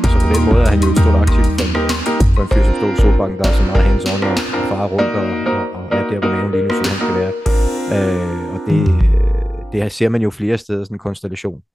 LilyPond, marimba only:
\new Staff \with { instrumentName = "Marimba" } { \time 4/4 \key bes \major \tempo 4 = 97 r1 | c''16 r8 bes'16 r8 d''16 r16 bes'8. r4 r16 | d''16 r8 c''16 r8 d''16 r8. bes'16 r8. bes'16 r16 | bes'2. r4 | }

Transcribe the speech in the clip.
Så på den måde er han jo et stort aktiv for en, for en fyr som Ståle Solbakken, der er sådan meget hands-on og, og farer rundt og, og, og er der, hvor maven lige nu siger, han skal være. Øh, og det, det ser man jo flere steder, sådan en konstellation.